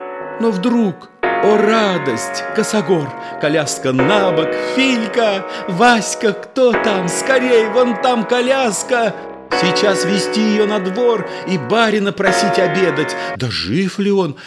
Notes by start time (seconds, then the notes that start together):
Already playing: D3 F#3 B3 C#4 F#4
0.20 G#1
1.23 F#1 F#3 G#3 A#3 C#4 F4
2.48 G#1
2.96 F#1
3.30 F1
3.65 A1
3.99 G#1 F#3 G#3 A#3 B3 D#4
5.24 G#1
5.72 F#1
6.73 F#1 E3 F#3 G#3 A#3 C#4
8.00 G#1
8.48 F#1
8.82 E1
9.16 C2
9.51 B1 D3 F#3 B3 C#4 F#4
10.76 A#1
11.24 G#1
12.26 F#1 F#3 G#3 A#3 C#4 F4